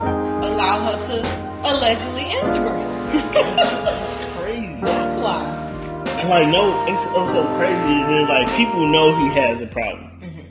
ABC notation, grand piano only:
X:1
M:4/4
L:1/8
Q:"Swing" 1/4=50
K:Ebdor
V:1 name="Grand piano"
[A,CE=g]4 [A,_C=DF]4 | [=G,B,=DF]4 [CE=G]4 |]